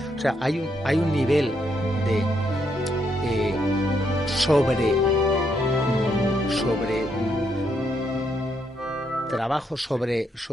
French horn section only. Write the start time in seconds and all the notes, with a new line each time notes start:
Already playing: A3
0.30 E4
0.47 D4
0.74 E4
1.33 D4
1.50 C4
1.85 B3
2.01 A3
2.36 E4
2.51 D4
2.76 F#4
3.36 E4
3.52 D4
3.87 C4
4.04 B3
4.54 E4
4.79 G4
5.38 F4
5.55 G4
5.82 A4
6.06 G3
6.42 D4
6.57 C4
6.85 D4
7.11 E4
7.49 D4
7.67 C4
8.78 E3 E4